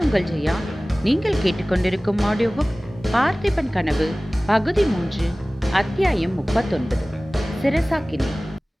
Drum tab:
HH |x-x-x-x-|x-x-x-x-|x-x-x-x-|x-x-x-x-|
SD |--o---o-|--o---o-|--o---o-|--o---o-|
BD |o-o-o-o-|o-o-o-o-|o-o-o-o-|o-o-o-o-|

HH |x-x-x-x-|
SD |--o---o-|
BD |o-o-o-o-|